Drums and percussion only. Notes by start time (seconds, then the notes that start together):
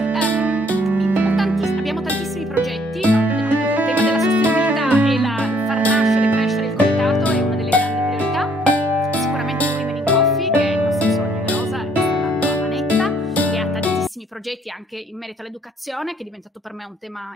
0.21 tambourine
0.68 tambourine
2.10 tambourine
3.03 tambourine
3.97 tambourine
4.44 tambourine
4.91 tambourine
5.38 tambourine
5.85 tambourine
6.79 tambourine
7.26 tambourine
7.72 tambourine
8.19 tambourine
8.66 tambourine
9.13 tambourine
9.60 tambourine
10.08 tambourine
10.55 tambourine
11.01 tambourine
11.48 tambourine
11.96 tambourine
12.42 tambourine
12.90 tambourine
13.36 tambourine
13.83 tambourine